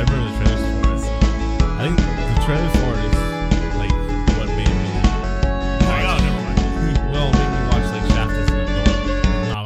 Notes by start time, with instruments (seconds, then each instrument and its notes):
Already playing: clean electric guitar C#4 E4 C#5
0.07 analog synth bass A1, steel-string acoustic guitar A3 C#4 E4, violin A4, kick, closed hi-hat
0.11 steel-string acoustic guitar C#5
0.26 clean electric guitar C#4, violin C#5, open hi-hat
0.35 analog synth bass A1
0.46 analog synth bass A1, clean electric guitar E4, kick, snare, closed hi-hat
0.56 steel-string acoustic guitar C#4 E4 C#5
0.64 analog synth bass A1, steel-string acoustic guitar A3 C#4 E4, open hi-hat
0.68 steel-string acoustic guitar C#5
0.83 analog synth bass A1, clean electric guitar C#5, kick, closed hi-hat
1.02 analog synth bass A1, steel-string acoustic guitar A3 C#4 E4, open hi-hat
1.07 steel-string acoustic guitar C#5
1.21 analog synth bass A1, steel-string acoustic guitar A3 C#4 E4 C#5, kick, snare, closed hi-hat
1.39 analog synth bass A1, steel-string acoustic guitar A3 C#4 E4, open hi-hat
1.43 steel-string acoustic guitar C#5
1.59 analog synth bass E1, steel-string acoustic guitar E3 D4 G#4 B4, kick, closed hi-hat
1.80 clean electric guitar F#4, open hi-hat
1.88 analog synth bass E1, clean electric guitar G#4
1.98 analog synth bass E1, clean electric guitar D4, violin G#4, kick, snare, closed hi-hat
2.07 steel-string acoustic guitar D4 G#4 B4
2.17 analog synth bass E1, steel-string acoustic guitar E3 D4 G#4 B4, violin E5, open hi-hat
2.35 analog synth bass E1, clean electric guitar A4, violin D5, kick, closed hi-hat
2.46 clean electric guitar B4
2.55 analog synth bass E1, steel-string acoustic guitar E3 D4 G#4 B4, open hi-hat
2.74 analog synth bass E1, steel-string acoustic guitar E3 D4 G#4, kick, snare, closed hi-hat
2.78 steel-string acoustic guitar B4
2.93 analog synth bass E1, steel-string acoustic guitar E3 D4 G#4, violin D5, open hi-hat
2.97 steel-string acoustic guitar B4
3.12 analog synth bass E1, steel-string acoustic guitar E3 D4 G#4, kick, closed hi-hat
3.17 steel-string acoustic guitar B4
3.32 clean electric guitar G#4, open hi-hat
3.41 analog synth bass E1
3.51 analog synth bass E1, clean electric guitar D4, kick, snare, closed hi-hat
3.61 steel-string acoustic guitar D4 G#4 B4
3.70 analog synth bass E1, steel-string acoustic guitar E3 D4 G#4, open hi-hat
3.75 steel-string acoustic guitar B4
3.89 analog synth bass E1, clean electric guitar B4, kick, closed hi-hat
4.08 analog synth bass E1, steel-string acoustic guitar E3 D4 G#4, open hi-hat
4.13 steel-string acoustic guitar B4
4.26 analog synth bass E1, steel-string acoustic guitar E3 D4 G#4 B4, kick, snare, closed hi-hat
4.46 analog synth bass E1, steel-string acoustic guitar E3 D4 G#4 B4, violin A4, open hi-hat
4.66 analog synth bass F#1, steel-string acoustic guitar F#2 E3 F#3 A3 C#4 F#4, kick, crash
4.85 steel-string acoustic guitar E3 A3 C#4 F#4, open hi-hat
4.94 analog synth bass F#1, steel-string acoustic guitar E3 A3 C#4 F#4
5.04 analog synth bass F#1, clean electric guitar F#4, kick, snare, closed hi-hat
5.23 analog synth bass F#1, clean electric guitar A3, violin C#5, open hi-hat
5.42 analog synth bass F#1, clean electric guitar C#4, kick, closed hi-hat
5.60 analog synth bass F#1, steel-string acoustic guitar E3 A3 C#4 F#4, open hi-hat
5.80 analog synth bass F#1, steel-string acoustic guitar E3 A3 C#4 F#4, kick, snare, closed hi-hat
5.99 analog synth bass F#1, steel-string acoustic guitar E3 A3 C#4 F#4, open hi-hat
6.19 analog synth bass F#1, steel-string acoustic guitar F#2 E3 F#3 A3 C#4 F#4, violin B4, kick, closed hi-hat
6.37 steel-string acoustic guitar E3 A3 C#4 F#4, violin A4, open hi-hat
6.47 analog synth bass F#1, steel-string acoustic guitar E3 A3 C#4 F#4
6.57 analog synth bass F#1, clean electric guitar F#4, kick, snare, closed hi-hat
6.76 analog synth bass F#1, clean electric guitar A3, open hi-hat
6.95 analog synth bass F#1, clean electric guitar C#4, kick, closed hi-hat
7.14 analog synth bass F#1, steel-string acoustic guitar E3 A3 C#4 F#4, open hi-hat
7.32 analog synth bass F#1, steel-string acoustic guitar E3 A3 C#4 F#4, kick, snare, closed hi-hat
7.51 analog synth bass F#1, steel-string acoustic guitar E3 A3 C#4 F#4, violin A4, open hi-hat
7.72 analog synth bass F#1, steel-string acoustic guitar F#2 F#3 A3 D4 A4 C#5, kick, closed hi-hat
7.91 steel-string acoustic guitar A3 D4 A4 C#5, open hi-hat
8.01 analog synth bass F#1, steel-string acoustic guitar A3 D4 A4 C#5
8.10 analog synth bass F#1, clean electric guitar C#5, kick, snare, closed hi-hat
8.29 analog synth bass F#1, clean electric guitar D4, violin C#5, open hi-hat
8.47 analog synth bass F#1, clean electric guitar A4, violin C#5, kick, closed hi-hat
8.67 analog synth bass F#1, steel-string acoustic guitar A3 D4 A4 C#5, violin D5, open hi-hat
8.85 analog synth bass F#1, steel-string acoustic guitar A3 D4 A4 C#5, kick, snare, closed hi-hat
9.04 analog synth bass F#1, steel-string acoustic guitar A3 D4 A4 C#5, violin C#5, open hi-hat
9.23 analog synth bass F#1, steel-string acoustic guitar F#2 F#3 A3 D4 A4 C#5, kick, closed hi-hat
9.43 steel-string acoustic guitar A3 D4 A4 C#5, open hi-hat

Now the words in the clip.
remember the trailers for it. It wasn't good. I think the trailer for it is like what made me You're watch. like, oh, never mind. well, it made me watch like Shaft as an adult, like not